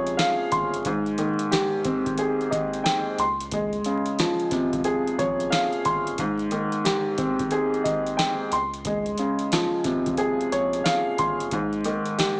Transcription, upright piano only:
0.00 0.85 C3 medium
0.00 0.86 C#3 medium
0.00 0.86 F3 medium
0.00 0.86 G#3 medium
0.00 0.85 G#4 loud
0.00 0.85 C#5 medium
0.00 0.51 C6 medium
0.17 0.85 F5 loud
0.52 0.85 C6 medium
0.86 3.19 G#2 medium
1.18 3.19 D#3 medium
1.51 3.18 G4 loud
1.85 3.19 C4 medium
2.19 3.19 G#4 medium
2.51 3.18 D#5 medium
2.84 3.18 G5 medium
3.20 5.84 C6 medium
3.53 6.19 G#3 medium
3.86 6.19 C#3 medium
4.20 6.19 F3 medium
4.52 6.19 C3 medium
4.85 6.18 G#4 loud
5.19 6.19 C#5 medium
5.51 6.18 F5 loud
5.86 6.19 C6 loud
6.20 8.52 G#2 medium
6.52 8.52 D#3 medium
6.85 8.52 G4 medium
7.18 8.52 C4 medium
7.52 8.52 G#4 medium
7.84 8.51 D#5 medium
8.17 8.51 G5 medium
8.53 11.17 C6 medium
8.87 11.53 G#3 medium
9.19 11.52 C#3 medium
9.53 11.52 F3 medium
9.85 11.52 C3 medium
10.18 11.52 G#4 loud
10.52 11.52 C#5 medium
10.84 11.51 F5 loud
11.19 11.52 C6 medium
11.53 12.40 G#2 medium
11.86 12.40 D#3 medium
12.18 12.40 G4 medium

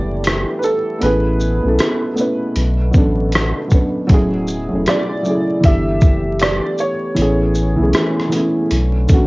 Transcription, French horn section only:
0.00 0.99 E3 medium
0.00 4.06 A3 medium
0.00 4.06 B3 medium
0.00 1.01 G4 medium
1.02 5.60 B2 medium
1.02 2.55 B4 medium
2.56 4.08 D3 medium
4.10 5.62 F#3 medium
4.10 5.63 E4 medium
4.10 5.62 G#4 medium
5.64 7.16 E3 medium
5.64 9.26 A3 medium
5.64 9.26 B3 medium
5.64 7.16 G4 medium
7.18 9.26 C#4 medium
7.18 8.70 G#4 medium
8.72 9.26 D3 medium

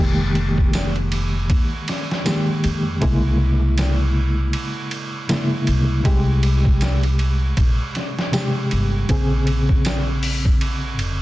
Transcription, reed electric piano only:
0.00 2.21 D#3 medium
0.00 2.22 G#3 medium
0.00 2.22 A#3 medium
0.00 2.22 G4 medium
2.25 2.97 D#3 medium
2.25 2.98 G#3 medium
2.25 2.98 A#3 medium
2.25 2.98 G4 medium
3.01 5.25 C#3 medium
3.01 5.26 G#3 medium
3.01 5.26 A#3 medium
3.01 5.26 E4 medium
5.29 6.01 C#3 medium
5.29 6.01 G#3 medium
5.29 6.02 A#3 medium
5.29 6.02 E4 medium
6.04 8.29 C3 medium
6.04 8.29 G#3 medium
6.04 8.30 G4 medium
8.32 9.05 C3 medium
8.32 9.05 G#3 medium
8.32 9.06 G4 medium
9.09 11.22 C#3 medium
9.09 11.22 C4 medium
9.09 11.22 G#4 medium

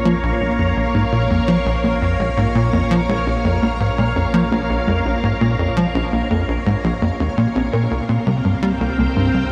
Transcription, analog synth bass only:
0.05 0.15 F3 loud
0.23 0.32 A#1 loud
0.41 0.50 A#1 medium
0.59 0.73 F2 medium
0.77 0.86 A#1 medium
0.95 1.04 G#2 medium
1.12 1.26 A#2 medium
1.30 1.40 F2 medium
1.48 1.57 F3 loud
1.66 1.75 A#1 loud
1.84 1.93 A#1 medium
2.02 2.16 F2 medium
2.19 2.29 A#1 medium
2.37 2.47 G#2 medium
2.55 2.69 A#2 medium
2.73 2.82 F2 medium
2.91 3.00 F3 loud
3.09 3.18 A#1 loud
3.27 3.36 A#1 medium
3.45 3.59 F2 medium
3.63 3.72 A#1 medium
3.80 3.90 G#2 medium
3.98 4.12 A#2 medium
4.16 4.25 F2 medium
4.34 4.43 F3 loud
4.52 4.61 A#1 loud
4.70 4.79 A#1 medium
4.88 5.02 F2 medium
5.06 5.15 A#1 medium
5.23 5.33 G#2 medium
5.41 5.55 A#2 medium
5.59 5.68 F2 medium
5.77 5.86 F3 loud
5.95 6.04 A#1 loud
6.12 6.22 A#1 medium
6.30 6.44 F2 medium
6.48 6.58 A#1 medium
6.66 6.75 G#2 medium
6.84 6.93 A#1 loud
7.02 7.11 F2 medium
7.20 7.29 D#2 medium
7.38 7.47 A#2 medium
7.55 7.69 A#1 loud
7.73 7.87 A#2 medium
7.91 8.00 C2 medium
8.09 8.18 A#2 medium
8.27 8.41 C3 medium
8.45 8.54 G2 medium
8.63 8.72 G3 loud
8.81 8.90 C2 loud
8.98 9.08 C2 medium
9.16 9.30 G2 medium
9.34 9.43 C2 medium

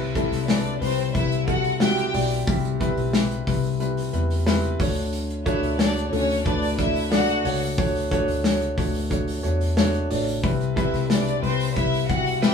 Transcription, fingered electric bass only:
0.00 0.28 C2 loud
0.32 0.78 C2 medium
0.82 1.12 C2 loud
1.15 2.10 C2 loud
2.14 2.45 B1 loud
2.47 2.94 C2 loud
2.97 3.43 B1 medium
3.47 4.09 C2 loud
4.13 4.75 E2 medium
4.80 5.59 D2 loud
5.63 6.09 D2 medium
6.12 6.43 D2 loud
6.46 7.41 D2 loud
7.45 7.76 C#2 medium
7.78 8.25 D2 loud
8.28 8.74 D2 medium
8.78 9.40 D2 loud
9.44 10.07 E2 medium
10.10 10.41 A1 medium
10.44 10.90 C2 loud
10.93 11.40 C2 medium
11.43 11.74 C2 medium
11.76 12.53 C2 loud

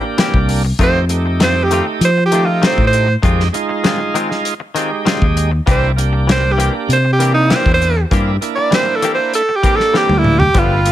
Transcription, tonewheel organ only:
0.00 0.63 A#3 medium
0.00 0.63 D4 medium
0.00 0.63 G4 medium
0.80 1.05 A3 medium
0.80 1.05 D#4 medium
0.80 1.05 G4 medium
1.09 2.10 A3 medium
1.09 2.10 D#4 medium
1.09 2.11 G4 medium
2.32 3.07 A3 medium
2.32 3.08 D#4 medium
2.32 3.08 G4 medium
3.22 3.48 G#3 medium
3.22 3.48 D#4 medium
3.22 3.49 G4 medium
3.53 4.54 G#3 medium
3.53 4.54 D#4 medium
3.53 4.55 F4 loud
4.75 5.51 G#3 medium
4.75 5.51 D#4 medium
4.75 5.51 G4 medium
5.66 5.92 A#3 medium
5.66 5.92 D4 medium
5.66 5.92 E4 medium
5.96 6.98 A#3 medium
5.96 6.98 D4 medium
5.96 6.99 G4 medium
7.19 7.95 A#3 medium
7.19 7.95 D4 medium
7.19 7.96 E4 medium
8.11 8.36 A#3 medium
8.11 8.37 D4 medium
8.11 8.37 E4 medium
8.41 9.42 A#3 medium
8.41 9.42 D4 medium
8.41 9.43 E4 medium
9.63 10.39 A#3 medium
9.63 10.39 D4 medium
9.63 10.40 G4 medium
10.54 10.80 A3 medium
10.54 10.81 B3 medium
10.54 10.81 F4 medium
10.85 10.91 A3 medium
10.85 10.91 B3 medium
10.85 10.91 F4 medium

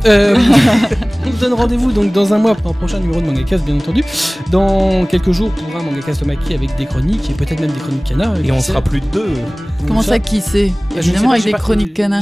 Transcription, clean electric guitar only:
0.36 0.46 B3 loud
0.47 0.57 D4 loud
0.58 0.67 E3 medium
0.69 0.73 E3 loud
1.02 1.12 G3 medium
1.24 1.31 A3 loud
1.35 1.40 D3 medium
1.57 1.65 E3 loud
2.13 2.24 B3 loud
2.24 2.35 D4 loud
2.36 2.45 E3 medium
2.46 2.51 E3 loud
2.80 2.90 E3 medium
3.13 3.34 D4 loud
3.35 3.43 E3 loud
3.91 4.01 B3 loud
4.02 4.12 D4 loud
4.14 4.23 E3 medium
4.24 4.29 E3 loud
4.58 4.68 E3 medium
4.91 5.12 D4 loud
5.13 5.21 E3 loud
5.69 5.79 B3 loud
5.80 5.90 D4 loud
5.91 6.01 E3 medium
6.02 6.07 E3 loud
6.36 6.46 E3 medium
6.69 6.90 D4 loud
6.91 6.98 E3 loud
7.47 7.57 B3 loud
7.57 7.68 D4 loud
7.69 7.78 E3 medium
7.80 7.84 E3 loud
8.13 8.24 E3 medium
8.47 8.68 D4 loud
8.69 8.76 E3 loud
9.25 9.35 B3 loud
9.36 9.46 D4 loud
9.47 9.56 E3 medium
9.58 9.62 E3 loud
9.91 10.02 E3 medium
10.24 10.45 D4 loud
10.47 10.54 E3 loud
11.03 11.13 B3 loud
11.13 11.23 D4 loud
11.25 11.35 E3 medium
11.36 11.40 E3 loud
11.69 11.79 E3 medium

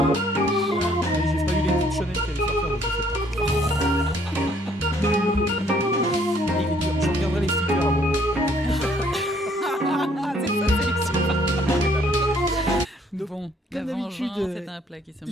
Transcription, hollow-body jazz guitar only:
0.00 0.11 D#3 soft
0.00 0.12 A#3 medium
0.00 0.12 C#4 medium
0.00 0.12 G#4 medium
0.35 0.46 D#3 soft
0.35 0.47 A#3 medium
0.35 0.47 C#4 medium
0.35 0.47 G#4 medium
1.68 1.79 F#3 soft
1.68 1.80 C4 medium
1.68 1.80 F4 medium
3.80 3.99 D#3 soft
3.80 4.00 C#4 soft
3.80 4.00 G4 soft
3.80 4.00 A#4 soft
4.36 4.46 D#3 medium
4.36 4.47 C#4 medium
4.36 4.47 G4 medium
4.36 4.47 A#4 medium
5.69 5.80 G#3 soft
5.69 5.80 C4 medium
5.69 5.80 G4 medium
5.69 5.80 A#4 medium
6.48 6.67 D#3 soft
6.48 6.67 G#3 soft
6.48 6.67 C4 medium
7.02 7.45 F3 medium
7.02 7.45 G#3 medium
7.02 7.46 D4 medium
7.69 8.11 D#3 soft
7.69 8.12 A#3 medium
7.69 8.12 C#4 medium
7.69 8.12 G#4 medium
8.35 8.46 D#3 soft
8.35 8.46 A#3 soft
8.35 8.46 C#4 medium
8.35 8.47 G#4 medium
9.80 10.30 D#3 soft
9.80 10.30 B3 soft
9.80 10.31 C#4 soft
10.34 10.45 F#3 soft
10.34 10.46 A#3 soft
10.34 10.46 C4 medium
11.14 11.63 F#3 soft
11.14 11.64 A#3 medium
11.14 11.64 C4 medium
11.66 11.78 D3 medium
11.66 11.78 G#3 medium
11.66 11.79 C4 medium
11.66 11.79 F4 medium
12.67 12.86 G3 medium
12.67 12.86 B3 medium
12.67 12.86 F4 medium
12.67 12.86 G#4 medium

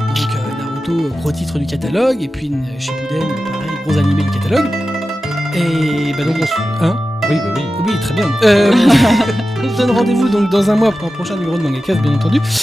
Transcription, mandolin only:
0.00 0.07 A4 soft
0.08 0.14 A4 soft
0.15 0.21 A4 soft
0.22 0.29 A4 soft
0.30 0.35 A4 soft
0.37 0.43 A4 soft
0.44 0.50 A4 soft
0.51 0.58 A4 soft
0.59 0.66 A4 soft
0.67 0.75 A4 soft
0.76 0.82 A4 soft
0.83 0.89 A4 soft
0.90 0.97 A4 soft
0.99 1.05 A4 soft
2.88 3.18 C5 medium
3.21 3.28 C5 medium
3.29 3.35 C5 soft
3.37 3.43 C5 medium
3.45 3.52 C5 soft
3.53 3.59 C5 medium
3.61 3.67 C5 soft
3.68 3.74 C5 medium
3.76 3.81 C5 soft
3.89 3.95 D5 medium
3.96 4.03 D5 medium
4.04 4.10 D5 medium
4.11 4.19 D5 medium
4.20 4.27 D5 medium
4.28 4.33 D5 medium
4.34 4.40 D5 soft
4.41 4.48 D5 medium
4.57 4.64 E5 medium
4.65 4.71 E5 soft
4.73 4.79 E5 medium
4.81 4.86 E5 soft
4.88 4.93 E5 medium
4.94 5.00 E5 soft
5.02 5.08 E5 medium
5.09 5.15 E5 medium
5.23 5.30 F5 medium
5.31 5.36 F5 medium
5.37 5.44 F5 medium
5.45 5.52 F5 medium
5.53 5.59 F5 medium
5.60 5.66 F5 soft
5.67 5.73 F5 soft
5.75 5.81 F5 soft
5.82 5.88 F5 medium
5.89 5.96 F5 soft
5.98 6.04 F5 soft
6.05 6.12 F5 soft
6.13 6.20 F5 medium
6.22 6.26 F5 medium
6.27 6.34 F5 medium
6.35 6.41 F5 medium
6.42 6.49 F5 medium
6.51 6.58 E5 medium
6.56 7.19 D5 medium
7.22 7.55 E5 medium
7.55 7.87 A#4 medium
7.88 8.15 A4 medium
8.17 8.25 E5 medium
8.22 8.54 D5 medium
8.55 8.89 C5 medium
8.89 9.20 A#4 medium
9.22 9.55 A4 medium
9.56 9.87 G4 medium
9.88 10.21 G4 medium
10.22 10.54 A4 medium
10.55 10.61 D5 medium
10.63 10.68 D5 soft
10.70 10.76 D5 soft
10.77 10.85 D5 medium
10.86 10.91 D5 medium
10.92 10.98 D5 soft
11.00 11.06 D5 soft
11.07 11.13 D5 soft
11.14 11.21 D5 soft
11.22 11.29 D5 soft
11.30 11.36 D5 soft
11.37 11.43 D5 soft
11.44 11.51 D5 soft
11.52 11.59 D5 soft
11.60 11.67 D5 soft
11.68 11.74 D5 soft
11.75 11.82 D5 soft
11.83 11.90 D5 soft
11.92 11.98 D5 medium
11.99 12.06 D5 soft
12.07 12.13 D5 soft
12.14 12.20 D5 soft
12.21 12.28 D5 medium
12.29 12.36 D5 soft
12.37 12.45 D5 soft

